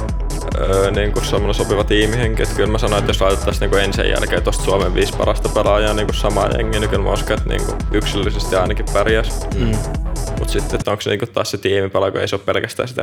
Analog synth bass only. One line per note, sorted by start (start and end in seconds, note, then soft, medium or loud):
0.20 0.28 E1 medium
0.30 0.38 E1 medium
0.41 0.49 E1 medium
0.63 0.70 E1 medium
0.73 0.81 E1 loud
0.84 0.92 E1 medium
1.05 1.13 E1 medium
1.16 1.24 E1 medium
1.27 1.35 E1 medium
1.48 1.56 E1 medium
1.59 1.67 D1 loud
1.70 1.78 E1 medium
1.91 1.99 E1 medium
2.02 2.10 E1 loud
2.13 2.20 E1 medium
2.34 2.42 E1 medium
2.44 2.53 E1 loud
2.56 2.63 E1 medium
2.77 2.85 E1 medium
2.87 2.96 E1 loud
2.98 3.06 E1 medium
3.20 3.28 A1 medium
3.30 3.38 B1 loud
3.41 3.49 B1 medium
3.63 3.70 E1 medium
3.73 3.81 E1 loud
3.84 3.92 E1 medium
4.05 4.13 E1 medium
4.16 4.24 E1 medium
4.27 4.35 E1 medium
4.48 4.56 E1 medium
4.59 4.67 E1 loud
4.70 4.78 E1 medium
4.91 4.99 E1 medium
5.02 5.10 D1 loud
5.13 5.20 E1 medium
5.34 5.42 E1 medium
5.44 5.53 E1 loud
5.55 5.63 E1 medium
5.77 5.85 E1 medium
5.87 5.96 E1 loud
5.98 6.06 E1 medium
6.20 6.28 E1 medium
6.30 6.38 E1 loud
6.41 6.49 E1 medium
6.63 6.70 A1 medium
6.73 6.81 A1 loud
6.84 6.92 A1 medium
7.05 7.13 E1 medium
7.16 7.24 E1 loud
7.27 7.35 E1 medium
7.48 7.56 E1 medium
7.59 7.67 E1 loud
7.70 7.78 E1 loud
7.91 7.99 E1 medium
8.02 8.10 E1 loud
8.13 8.20 E1 medium
8.34 8.42 E1 medium
8.44 8.53 D1 loud
8.55 8.63 E1 medium
8.77 8.85 E1 medium
8.87 8.96 E1 loud
8.98 9.06 E1 medium
9.20 9.28 E1 medium
9.30 9.38 E1 loud
9.41 9.49 E1 medium
9.63 9.70 E1 medium
9.73 9.81 E1 loud
9.84 9.92 E1 medium
10.06 10.13 A1 medium
10.16 10.24 E1 loud
10.27 10.35 E1 medium
10.48 10.56 E1 medium
10.59 10.67 E1 loud
10.70 10.78 E1 medium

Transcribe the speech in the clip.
öö, niinku semmoinen sopiva tiimihenki. Et kyllä mä sanoin, että jos laitettaisiin niinku ensin jälkeen tuosta Suomen viisi parasta pelaajaa niinku samaa jengiä, niin kyllä mä uskon, että niinku yksilöllisesti ainakin pärjäs. Mm. Mutta sitten, että onko se niinku taas se tiimipela, kun ei se ole pelkästään sitä,